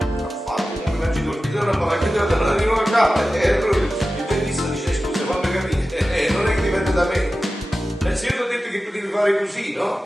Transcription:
Already playing: fm electric piano D5 F5
0.00 slap bass D2, fm electric piano C4 D4 F4 A4, analog polysynth D4 F4 C5, kick, closed hi-hat
0.19 closed hi-hat
0.30 closed hi-hat
0.47 muted slap bass stroke, closed hi-hat
0.59 snare, clap, closed hi-hat
0.76 muted slap bass stroke, closed hi-hat
0.87 slap bass A1, kick, open hi-hat
1.05 kick, closed hi-hat
1.16 slap bass D2, closed hi-hat, high tom
1.33 closed hi-hat
1.44 slap bass D3, closed hi-hat, mid tom
1.61 closed hi-hat, mid tom
1.73 slap bass D2, closed hi-hat, mid tom
1.90 fm electric piano D5, closed hi-hat
2.01 slap bass D2, analog polysynth D4 F4 C5, fm electric piano A4 C5, floor tom, open hi-hat
2.19 fm electric piano F4 A4, closed hi-hat, floor tom
2.29 slap bass G1, fm electric piano A#3 D4 F4 A4, analog polysynth A#3 F4 A4, kick, closed hi-hat, tambourine
2.48 closed hi-hat
2.59 kick, closed hi-hat, tambourine
2.76 analog polysynth A#3 F4 A4, muted slap bass stroke, closed hi-hat
2.87 snare, clap, closed hi-hat, tambourine
3.05 muted slap bass stroke, closed hi-hat
3.15 slap bass D2, analog polysynth A#3 F4 A4, open hi-hat, tambourine
3.33 closed hi-hat
3.44 slap bass G2, kick, closed hi-hat
3.62 fm electric piano A4 C5, closed hi-hat
3.73 slap bass G2, kick, snare, closed hi-hat, tambourine
3.91 fm electric piano A#4 D5, closed hi-hat
4.01 slap bass G1, fm electric piano D5 F5, snare, clap, closed hi-hat, tambourine
4.19 fm electric piano G5, closed hi-hat
4.29 slap bass F1, fm electric piano C4 D#4 G4 A4, analog polysynth D#4 F4 A4, open hi-hat, tambourine
4.47 closed hi-hat
4.58 analog polysynth D#4 F4 A4, closed hi-hat, tambourine
4.76 closed hi-hat
4.87 kick, closed hi-hat, tambourine
5.04 analog polysynth D#4 F4 A4, muted slap bass stroke, closed hi-hat
5.15 snare, clap, closed hi-hat, tambourine
5.33 muted slap bass stroke, closed hi-hat
5.44 slap bass C2, analog polysynth D#4 F4 A4, open hi-hat, tambourine
5.61 closed hi-hat
5.72 slap bass F1, kick, closed hi-hat
5.90 closed hi-hat
6.01 slap bass F2, kick, snare, closed hi-hat, tambourine
6.19 closed hi-hat
6.29 slap bass C2, snare, clap, closed hi-hat, tambourine
6.46 analog polysynth D#4 F4 A4, kick, closed hi-hat
6.57 slap bass D#2, fm electric piano D4 F4 G4 A#4, kick, open hi-hat, tambourine
6.74 analog polysynth D4 D#4 G4, closed hi-hat
6.86 analog polysynth D4 D#4 G4, kick, closed hi-hat, tambourine
7.04 closed hi-hat
7.15 kick, closed hi-hat, tambourine
7.32 analog polysynth D4 D#4 G4, muted slap bass stroke, closed hi-hat
7.44 snare, clap, closed hi-hat, tambourine
7.61 muted slap bass stroke, closed hi-hat
7.72 slap bass A#1, analog polysynth D4 D#4 G4, open hi-hat, tambourine
7.90 closed hi-hat
8.01 slap bass D#2, kick, closed hi-hat
8.18 closed hi-hat

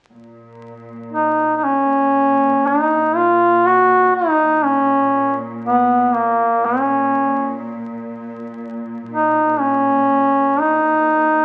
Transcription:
0.11 cello section A#2
1.13 duduk D#4
1.57 duduk D#4
1.64 duduk C#4
2.67 duduk D#4
3.16 duduk F4
3.66 duduk F#4
4.16 duduk D#4
4.65 duduk C#4
5.65 duduk B3
6.16 duduk A#3
6.65 duduk C#4
9.11 duduk D#4
9.60 duduk C#4
10.60 duduk D#4

